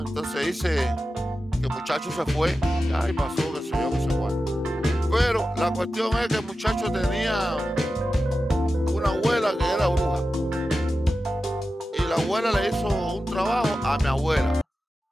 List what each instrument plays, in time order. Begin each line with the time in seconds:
Already playing: fingered electric bass G1, tine electric piano A3 B3 F4 A4
0.05 muted clean electric guitar stroke, closed hi-hat
0.23 clean electric guitar B3 F4 A4, muted fingered electric bass stroke, closed hi-hat
0.42 muted clean electric guitar stroke, muted fingered electric bass stroke, cross-stick, closed hi-hat
0.60 fingered electric bass D2, muted clean electric guitar stroke, closed hi-hat
0.78 clean electric guitar B3 F4 B4, closed hi-hat
0.97 clean electric guitar B3 F4 B4, closed hi-hat
1.15 fingered electric bass G1, clean electric guitar B3 F4 A4, closed hi-hat
1.52 fingered electric bass B1, muted clean electric guitar stroke, kick, closed hi-hat
1.70 clean electric guitar B3 F4 A4, closed hi-hat
1.89 clean electric guitar B3 F4 B4
2.09 snare
2.25 fingered electric bass C2, muted clean electric guitar stroke, snare
2.43 muted clean electric guitar stroke, snare
2.62 fingered electric bass D2, tine electric piano F3 C4 E4, clean electric guitar C4 F4 A4, kick, crash
2.82 closed hi-hat
2.98 muted clean electric guitar stroke, closed hi-hat
3.17 clean electric guitar C4 F4 A4, muted fingered electric bass stroke, kick, closed hi-hat
3.35 tine electric piano G4, muted clean electric guitar stroke, snare, closed hi-hat
3.54 muted clean electric guitar stroke, closed hi-hat
3.72 tine electric piano F3 C4 E4 A4, clean electric guitar C4 F4 A4, muted fingered electric bass stroke, kick, open hi-hat
3.91 fingered electric bass C2, clean electric guitar C4 F4 A4, snare, closed hi-hat
4.09 clean electric guitar C4 F4 A4, tine electric piano B4, kick, closed hi-hat
4.29 tine electric piano A4, closed hi-hat
4.46 tine electric piano G4, muted clean electric guitar stroke, closed hi-hat
4.65 clean electric guitar C4 F4 A4, tine electric piano F4, closed hi-hat
4.83 fingered electric bass D2, clean electric guitar C4 F4 A4, snare, closed hi-hat
5.02 closed hi-hat
5.20 fingered electric bass G1, muted clean electric guitar stroke, kick, closed hi-hat
5.38 clean electric guitar B3 F4 A4, closed hi-hat
5.56 tine electric piano A3 B3 F4, clean electric guitar B3 F4 A4, closed hi-hat
5.75 closed hi-hat
5.93 muted clean electric guitar stroke, closed hi-hat
6.11 clean electric guitar B3 F4 A4, muted fingered electric bass stroke, kick, closed hi-hat
6.30 muted clean electric guitar stroke, snare, closed hi-hat
6.48 muted clean electric guitar stroke, closed hi-hat
6.66 tine electric piano A3 B3 F4, clean electric guitar B3 F4 B4, muted fingered electric bass stroke, kick, closed hi-hat
6.85 fingered electric bass A1, clean electric guitar B3 F4 B4, closed hi-hat
7.03 clean electric guitar B3 F4 A4, tine electric piano D5, kick, closed hi-hat
7.23 closed hi-hat
7.28 tine electric piano B4
7.40 muted clean electric guitar stroke, closed hi-hat
7.52 tine electric piano C5
7.58 clean electric guitar B3 F4 A4, closed hi-hat
7.76 clean electric guitar B3 F4 B4, tine electric piano B4, snare, closed hi-hat
7.95 fingered electric bass G1, closed hi-hat
8.01 tine electric piano C5
8.13 fingered electric bass C2, muted clean electric guitar stroke, kick, snare, closed hi-hat
8.26 tine electric piano B4
8.31 muted clean electric guitar stroke, closed hi-hat
8.49 fingered electric bass D2, tine electric piano F3 C4 E4 A4, clean electric guitar C4 F4 A4, kick, closed hi-hat
8.68 muted clean electric guitar stroke, closed hi-hat
8.74 tine electric piano B4
8.87 muted clean electric guitar stroke, closed hi-hat
8.99 tine electric piano C5
9.05 clean electric guitar C4 F4 A4, muted fingered electric bass stroke, kick, closed hi-hat
9.23 tine electric piano G4, muted clean electric guitar stroke, snare, closed hi-hat
9.42 muted clean electric guitar stroke, closed hi-hat
9.48 tine electric piano A4
9.60 clean electric guitar C4 F4 A4, muted fingered electric bass stroke, kick, open hi-hat
9.73 tine electric piano C5
9.79 fingered electric bass C2, clean electric guitar C4 F4 A4, snare, closed hi-hat
9.97 clean electric guitar C4 F4 A4, tine electric piano A4, kick, closed hi-hat
10.16 closed hi-hat
10.34 tine electric piano F3 C4 E4, muted clean electric guitar stroke, closed hi-hat
10.52 clean electric guitar C4 F4 A4, closed hi-hat
10.70 fingered electric bass D2, clean electric guitar C4 F4 A4, snare, closed hi-hat
10.89 closed hi-hat
11.07 fingered electric bass G1, tine electric piano B4, muted clean electric guitar stroke, kick, closed hi-hat
11.25 clean electric guitar B3 F4 A4, closed hi-hat
11.43 clean electric guitar B3 F4 A4, tine electric piano G4, closed hi-hat
11.62 muted clean electric guitar stroke, closed hi-hat
11.80 muted clean electric guitar stroke, closed hi-hat
11.93 tine electric piano A4
11.98 clean electric guitar B3 F4 A4, muted fingered electric bass stroke, kick, closed hi-hat
12.16 tine electric piano A3 B3 F4, muted clean electric guitar stroke, snare, closed hi-hat
12.35 muted clean electric guitar stroke, closed hi-hat
12.42 tine electric piano B4
12.53 clean electric guitar B3 F4 B4, muted fingered electric bass stroke, kick, closed hi-hat
12.72 fingered electric bass A1, clean electric guitar B3 F4 B4, snare, closed hi-hat
12.90 clean electric guitar B3 F4 A4, kick, closed hi-hat
13.09 closed hi-hat
13.26 tine electric piano A3 B3 F4, muted clean electric guitar stroke, closed hi-hat
13.45 clean electric guitar B3 F4 A4, closed hi-hat
13.64 clean electric guitar B3 F4 B4, snare, closed hi-hat
13.82 fingered electric bass G1, closed hi-hat
13.99 fingered electric bass C2, muted clean electric guitar stroke, kick, snare, closed hi-hat
14.18 muted clean electric guitar stroke, closed hi-hat
14.36 fingered electric bass D2, horn section C4 D4 F4, clean electric guitar C4 F4 A4, kick, closed hi-hat
14.54 closed hi-hat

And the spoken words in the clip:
Entonces dice que el muchacho se fue, ya, y pasó, que sé yo, que sé cuál. Pero la cuestión es que el muchacho tenía una abuela que era bruja. Y la abuela le hizo un trabajo a mi abuela,